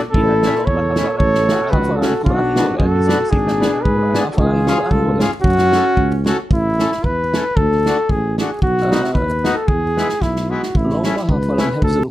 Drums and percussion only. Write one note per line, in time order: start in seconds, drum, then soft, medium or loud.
0.14 kick medium
0.43 snare medium
0.55 snare soft
0.67 kick soft
0.96 snare medium
1.20 kick medium
1.35 snare soft
1.49 snare medium
1.73 kick medium
2.02 snare medium
2.26 kick medium
2.56 snare medium
2.80 kick medium
3.09 snare medium
3.33 kick medium
3.48 snare soft
3.62 snare medium
3.85 kick medium
4.15 snare medium
4.38 kick medium
4.67 snare medium
4.91 kick medium
5.20 snare medium
5.44 kick medium
5.58 snare soft
5.72 snare medium
5.97 kick medium
6.26 snare medium
6.51 kick medium
6.79 snare medium
6.92 snare soft
7.04 kick soft
7.34 snare medium
7.57 kick medium
7.72 snare soft
7.86 snare medium
8.09 kick medium
8.38 snare medium
8.62 kick medium
8.77 snare soft
8.92 snare medium
9.04 snare soft
9.15 kick medium
9.45 snare medium
9.68 kick medium
9.97 snare medium
10.09 snare soft
10.22 kick soft
10.22 snare soft
10.36 snare soft
10.63 snare soft
10.75 kick medium
10.90 snare soft
11.04 snare medium
11.17 snare soft
11.29 kick medium
11.58 snare medium
11.82 kick medium